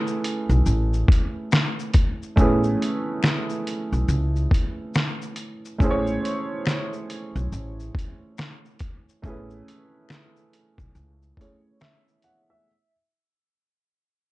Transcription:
0.00 2.33 A3 medium
0.00 2.33 C#4 medium
0.00 2.34 E4 medium
0.00 2.35 G#4 medium
0.00 2.35 B4 medium
0.07 shaker medium
0.24 closed hi-hat medium
0.24 shaker soft
0.49 0.63 B1 medium
0.49 shaker soft
0.66 1.02 A1 medium
0.66 shaker medium
0.93 shaker soft
1.08 kick loud
1.08 closed hi-hat medium
1.08 shaker soft
1.51 finger snap medium
1.51 snare loud
1.51 shaker medium
1.79 shaker medium
1.94 kick medium
1.94 closed hi-hat medium
1.94 shaker soft
2.23 shaker soft
2.36 2.73 A1 loud
2.36 5.76 A3 medium
2.36 5.76 C#4 medium
2.36 5.77 E4 medium
2.36 kick loud
2.36 shaker medium
2.40 5.78 G#4 medium
2.40 5.78 B4 medium
2.63 shaker soft
2.82 closed hi-hat medium
2.82 shaker medium
3.23 finger snap medium
3.23 snare loud
3.23 shaker medium
3.49 shaker medium
3.67 closed hi-hat medium
3.67 shaker soft
3.92 4.06 B1 medium
3.92 shaker soft
4.08 4.44 C#2 loud
4.08 shaker medium
4.36 shaker soft
4.51 kick loud
4.51 closed hi-hat medium
4.51 shaker soft
4.94 finger snap medium
4.94 snare loud
4.94 shaker medium
5.22 shaker medium
5.36 closed hi-hat medium
5.36 shaker soft
5.65 shaker soft
5.79 6.16 A1 medium
5.79 9.18 A3 medium
5.79 9.19 C#4 medium
5.79 9.20 E4 medium
5.79 kick loud
5.79 shaker medium
5.83 9.20 G#4 medium
5.83 5.90 C5 medium
5.91 9.24 C#5 medium
6.07 shaker soft
6.25 closed hi-hat medium
6.25 shaker medium
6.66 finger snap medium
6.66 snare loud
6.66 shaker medium
6.93 shaker soft
7.10 closed hi-hat medium
7.10 shaker soft
7.36 7.49 B1 loud
7.36 shaker medium
7.52 7.88 A1 loud
7.52 shaker medium
7.80 shaker soft
7.95 kick loud
7.95 closed hi-hat medium
7.95 shaker soft
8.37 finger snap medium
8.37 snare loud
8.37 shaker medium
8.65 shaker medium
8.79 kick medium
8.79 closed hi-hat medium
8.79 shaker medium
9.09 shaker soft
9.22 9.59 A1 loud
9.22 11.33 A3 medium
9.22 11.34 C#4 medium
9.22 11.35 E4 medium
9.22 kick loud
9.22 shaker medium
9.27 11.35 G#4 medium
9.27 11.36 B4 medium
9.50 shaker soft
9.68 closed hi-hat medium
9.68 shaker medium
10.09 finger snap medium
10.09 snare loud
10.09 shaker medium
10.36 shaker soft
10.53 closed hi-hat medium
10.53 shaker soft
10.78 10.92 B1 medium
10.78 kick medium
10.78 shaker medium
10.95 11.31 C#2 medium
10.95 shaker medium
11.22 shaker soft
11.37 12.66 A3 medium
11.37 12.67 C#4 medium
11.37 12.67 E4 medium
11.37 12.68 G#4 medium
11.37 12.68 C#5 medium
11.37 kick loud
11.37 closed hi-hat medium
11.37 shaker soft
11.80 12.22 E5 medium
11.80 finger snap medium
11.80 snare loud
11.80 shaker medium
12.08 shaker medium
12.22 12.49 F#5 medium
12.22 closed hi-hat medium
12.22 shaker soft
12.50 12.91 E5 medium

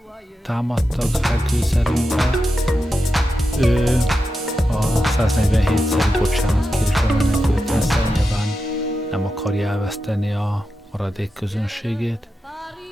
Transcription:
0.77 1.13 D#1 loud
0.77 8.14 D#4 medium
0.77 kick loud
0.77 closed hi-hat medium
0.77 shaker medium
0.91 shaker soft
0.96 8.15 D#5 medium
1.01 open hi-hat loud
1.01 ride medium
1.11 1.23 D#1 loud
1.11 8.15 A#4 medium
1.11 closed hi-hat medium
1.15 shaker medium
1.25 1.60 C#2 medium
1.25 kick loud
1.25 clap loud
1.25 closed hi-hat medium
1.25 shaker medium
1.39 shaker soft
1.49 open hi-hat medium
1.49 ride medium
1.62 1.84 D#1 loud
1.62 kick medium
1.62 closed hi-hat medium
1.62 shaker medium
1.73 kick loud
1.73 closed hi-hat medium
1.73 shaker medium
1.86 2.19 D#2 loud
1.86 cross-stick medium
1.86 shaker soft
1.96 open hi-hat loud
1.96 ride medium
2.10 closed hi-hat medium
2.10 shaker medium
2.19 2.66 D#1 medium
2.19 8.16 F#5 medium
2.19 kick loud
2.19 clap loud
2.19 closed hi-hat medium
2.19 shaker medium
2.34 2.45 F#4 medium
2.34 shaker soft
2.44 open hi-hat medium
2.44 ride medium
2.58 cross-stick medium
2.58 closed hi-hat medium
2.58 shaker medium
2.68 2.90 D#2 loud
2.68 2.82 A#4 medium
2.68 kick loud
2.68 closed hi-hat medium
2.68 shaker medium
2.82 shaker soft
2.92 3.14 F#1 loud
2.92 open hi-hat loud
2.92 ride medium
3.05 closed hi-hat medium
3.05 shaker medium
3.15 3.51 D#1 loud
3.15 kick loud
3.15 clap loud
3.15 closed hi-hat medium
3.15 shaker medium
3.30 shaker soft
3.39 kick medium
3.39 open hi-hat loud
3.39 ride medium
3.53 3.85 D#1 loud
3.53 closed hi-hat medium
3.53 shaker medium
3.63 4.00 C#5 medium
3.63 kick loud
3.63 closed hi-hat medium
3.63 shaker medium
3.77 cross-stick medium
3.77 shaker soft
3.87 4.22 E1 loud
3.87 open hi-hat loud
3.87 ride medium
4.00 closed hi-hat medium
4.00 shaker medium
4.10 kick loud
4.10 clap loud
4.10 closed hi-hat medium
4.10 shaker medium
4.25 shaker soft
4.35 open hi-hat loud
4.35 ride medium
4.48 cross-stick medium
4.48 closed hi-hat medium
4.48 shaker medium
4.58 4.94 D#1 loud
4.58 kick loud
4.58 closed hi-hat medium
4.58 shaker medium
4.72 shaker soft
4.82 open hi-hat loud
4.82 ride medium
4.96 5.04 D#1 loud
4.96 closed hi-hat medium
4.96 shaker medium
5.06 5.41 C#2 medium
5.06 kick loud
5.06 clap loud
5.06 closed hi-hat medium
5.06 shaker medium
5.20 shaker soft
5.30 open hi-hat loud
5.30 ride medium
5.43 5.65 D#1 loud
5.43 kick medium
5.43 closed hi-hat medium
5.43 shaker medium
5.54 kick loud
5.54 closed hi-hat medium
5.54 shaker medium
5.67 6.00 D#2 loud
5.67 cross-stick medium
5.67 shaker soft
5.77 open hi-hat loud
5.77 ride medium
5.91 closed hi-hat medium
5.91 shaker medium
6.01 6.47 D#1 medium
6.01 kick loud
6.01 clap loud
6.01 closed hi-hat medium
6.01 shaker medium
6.15 6.26 F#4 loud
6.15 shaker soft
6.25 open hi-hat loud
6.25 ride medium
6.39 cross-stick medium
6.39 closed hi-hat medium
6.39 shaker medium
6.49 6.71 D#2 loud
6.49 kick loud
6.49 closed hi-hat medium
6.49 shaker medium
6.63 shaker soft
6.73 6.95 F#1 loud
6.73 open hi-hat loud
6.73 ride medium
6.86 closed hi-hat medium
6.86 shaker medium
6.96 7.32 D#1 loud
6.96 kick loud
6.96 clap loud
6.96 closed hi-hat medium
6.96 shaker medium
7.10 7.18 C#4 medium
7.10 shaker soft
7.20 7.29 C#4 medium
7.20 kick medium
7.20 open hi-hat loud
7.20 ride medium
7.34 7.42 D#1 loud
7.34 7.40 C#4 medium
7.34 closed hi-hat medium
7.34 shaker medium
7.44 7.79 C#2 loud
7.44 kick loud
7.44 closed hi-hat medium
7.44 shaker medium
7.58 cross-stick medium
7.58 shaker soft
7.68 open hi-hat loud
7.68 ride medium
7.81 8.03 D#1 loud
7.81 closed hi-hat medium
7.81 shaker medium
7.91 kick loud
7.91 clap loud
7.91 closed hi-hat soft
7.91 shaker medium
8.05 8.14 D#1 medium
8.05 shaker soft
8.15 8.38 D#1 loud
8.15 10.02 D#4 medium
8.15 kick loud
8.15 crash medium
8.24 10.02 A#4 medium
8.55 10.26 D#5 medium
8.61 10.26 F#5 medium

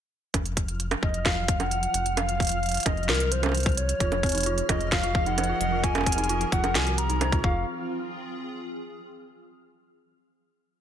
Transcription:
0.34 0.96 F1 medium
0.34 7.68 F3 medium
0.34 7.68 F6 medium
0.34 kick medium
0.34 closed hi-hat medium
0.34 high bongo medium
0.46 closed hi-hat soft
0.57 kick medium
0.57 closed hi-hat medium
0.68 closed hi-hat soft
0.80 closed hi-hat medium
0.91 closed hi-hat soft
0.91 high bongo medium
1.03 1.88 F1 medium
1.03 1.27 D#5 medium
1.03 kick loud
1.14 closed hi-hat soft
1.26 1.62 F5 loud
1.26 kick loud
1.26 snare loud
1.26 closed hi-hat medium
1.48 kick loud
1.48 closed hi-hat medium
1.60 2.19 F#5 loud
1.60 closed hi-hat soft
1.60 high bongo medium
1.71 closed hi-hat medium
1.83 closed hi-hat soft
1.94 2.80 F1 medium
1.94 closed hi-hat medium
2.06 closed hi-hat soft
2.17 2.88 F5 loud
2.17 closed hi-hat medium
2.17 high bongo medium
2.29 closed hi-hat soft
2.40 kick medium
2.40 closed hi-hat soft
2.42 closed hi-hat medium
2.45 closed hi-hat medium
2.47 closed hi-hat medium
2.49 closed hi-hat medium
2.52 closed hi-hat soft
2.63 closed hi-hat soft
2.66 closed hi-hat soft
2.69 closed hi-hat soft
2.72 closed hi-hat soft
2.74 closed hi-hat soft
2.77 closed hi-hat medium
2.80 closed hi-hat medium
2.83 3.10 F1 medium
2.83 kick loud
2.83 closed hi-hat medium
2.86 3.10 D#5 medium
2.86 closed hi-hat medium
2.86 high bongo medium
2.97 closed hi-hat soft
3.03 closed hi-hat soft
3.09 3.94 C2 medium
3.09 3.33 A#4 medium
3.09 snare loud
3.09 closed hi-hat medium
3.14 closed hi-hat soft
3.20 closed hi-hat soft
3.32 3.77 C5 medium
3.32 closed hi-hat medium
3.43 closed hi-hat soft
3.43 high bongo medium
3.46 high bongo medium
3.49 high bongo medium
3.52 closed hi-hat medium
3.52 high bongo soft
3.57 closed hi-hat medium
3.60 closed hi-hat soft
3.63 closed hi-hat soft
3.66 kick loud
3.66 closed hi-hat soft
3.69 closed hi-hat soft
3.72 closed hi-hat soft
3.75 closed hi-hat soft
3.77 4.65 C#5 loud
3.77 closed hi-hat loud
3.89 closed hi-hat soft
4.00 4.63 F1 loud
4.00 7.44 F3 medium
4.00 4.05 F4 medium
4.00 kick medium
4.00 closed hi-hat medium
4.12 closed hi-hat soft
4.12 high bongo medium
4.23 4.31 C4 medium
4.23 7.44 G#4 medium
4.23 kick medium
4.23 closed hi-hat soft
4.26 closed hi-hat soft
4.29 closed hi-hat medium
4.32 closed hi-hat medium
4.35 4.43 D#4 medium
4.35 closed hi-hat medium
4.38 closed hi-hat medium
4.41 closed hi-hat medium
4.43 closed hi-hat medium
4.46 4.57 F4 loud
4.46 closed hi-hat medium
4.58 4.62 F4 medium
4.58 closed hi-hat soft
4.69 5.54 F1 medium
4.69 4.77 F4 medium
4.69 4.94 D#5 loud
4.69 kick loud
4.69 closed hi-hat loud
4.69 high bongo medium
4.81 7.44 A#4 loud
4.81 6.57 D#5 medium
4.81 closed hi-hat soft
4.92 5.28 F5 loud
4.92 kick loud
4.92 snare loud
4.92 closed hi-hat medium
5.03 5.11 F4 medium
5.03 closed hi-hat soft
5.15 kick loud
5.26 5.34 D#4 medium
5.26 5.85 F#5 loud
5.26 closed hi-hat soft
5.38 5.46 C5 medium
5.38 closed hi-hat medium
5.38 high bongo soft
5.44 closed hi-hat soft
5.49 5.54 F4 medium
5.61 6.46 F1 loud
5.61 closed hi-hat loud
5.72 5.80 F4 medium
5.84 5.88 F4 medium
5.84 6.52 G#5 loud
5.84 kick medium
5.84 closed hi-hat medium
5.95 closed hi-hat soft
5.95 high bongo medium
5.98 high bongo medium
6.01 high bongo soft
6.04 6.14 C4 medium
6.04 kick medium
6.04 closed hi-hat medium
6.04 high bongo soft
6.12 closed hi-hat medium
6.18 6.26 D#4 medium
6.18 closed hi-hat medium
6.24 closed hi-hat soft
6.29 6.40 F4 loud
6.29 closed hi-hat medium
6.41 6.46 F4 medium
6.41 closed hi-hat soft
6.52 6.77 F1 medium
6.52 6.60 F4 medium
6.52 6.77 F#5 loud
6.52 kick loud
6.52 closed hi-hat medium
6.64 closed hi-hat soft
6.64 high bongo soft
6.75 7.09 C2 medium
6.75 6.98 G#5 loud
6.75 snare loud
6.75 closed hi-hat medium
6.87 6.95 F#4 medium
6.87 closed hi-hat soft
6.98 7.41 A#5 loud
6.98 closed hi-hat medium
7.10 7.43 C2 medium
7.10 7.18 D#4 medium
7.10 closed hi-hat soft
7.21 7.29 C5 medium
7.21 closed hi-hat medium
7.21 high bongo medium
7.32 7.37 F4 medium
7.32 kick loud
7.32 closed hi-hat soft
7.44 7.65 F1 medium
7.44 9.23 C4 medium
7.44 7.65 F4 loud
7.44 7.65 F5 medium
7.44 kick loud
7.51 9.23 F4 medium
7.81 9.46 G#4 medium

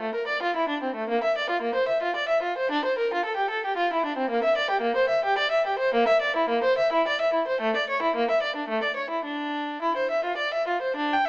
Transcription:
0.01 0.14 A3 medium
0.15 0.28 A#4 soft
0.27 0.41 D5 medium
0.43 0.55 F4 medium
0.56 0.69 E4 medium
0.69 0.82 D4 soft
0.83 0.96 C4 soft
0.95 1.09 A3 soft
1.09 1.22 A#3 medium
1.23 1.36 E5 medium
1.38 1.50 D5 soft
1.50 1.63 F4 medium
1.62 1.76 A#3 medium
1.75 1.89 C5 medium
1.88 2.02 E5 soft
2.03 2.16 F4 medium
2.16 2.30 D5 medium
2.29 2.43 E5 soft
2.42 2.57 F4 soft
2.58 2.71 C5 medium
2.71 2.85 D4 medium
2.85 2.99 C5 medium
2.98 3.12 A#4 medium
3.14 3.26 F4 medium
3.26 3.39 A4 medium
3.37 3.51 G4 medium
3.50 3.65 A4 medium
3.66 3.79 G4 medium
3.77 3.91 F4 medium
3.93 4.06 E4 medium
4.06 4.19 D4 medium
4.17 4.31 C4 medium
4.30 4.44 A#3 medium
4.44 4.58 E5 medium
4.57 4.71 D5 medium
4.70 4.85 G4 medium
4.81 4.97 A#3 medium
4.96 5.11 C5 medium
5.09 5.24 E5 medium
5.25 5.39 G4 medium
5.38 5.52 D5 medium
5.51 5.66 E5 medium
5.67 5.81 G4 medium
5.79 5.94 C5 medium
5.94 6.09 A#3 medium
6.08 6.22 E5 medium
6.22 6.36 D5 medium
6.36 6.50 E4 medium
6.49 6.63 A#3 medium
6.64 6.77 C5 medium
6.78 6.91 E5 medium
6.93 7.05 E4 medium
7.08 7.20 D5 medium
7.21 7.33 E5 medium
7.34 7.46 E4 soft
7.48 7.60 C5 medium
7.61 7.73 A3 medium
7.76 7.88 D5 medium
7.90 8.01 C#5 medium
8.02 8.14 E4 medium
8.16 8.28 A#3 medium
8.31 8.42 E5 medium
8.43 8.55 D5 medium
8.56 8.69 D4 medium
8.69 8.82 A3 medium
8.83 8.97 D5 medium
8.96 9.11 C#5 soft
9.10 9.25 E4 soft
9.25 9.82 D4 medium
9.82 9.97 E4 medium
9.97 10.11 C5 medium
10.11 10.25 E5 medium
10.25 10.39 F4 soft
10.37 10.53 D5 medium
10.54 10.69 E5 soft
10.68 10.83 F4 soft
10.82 10.97 C5 soft
10.96 11.11 D4 medium
11.14 11.27 G5 medium

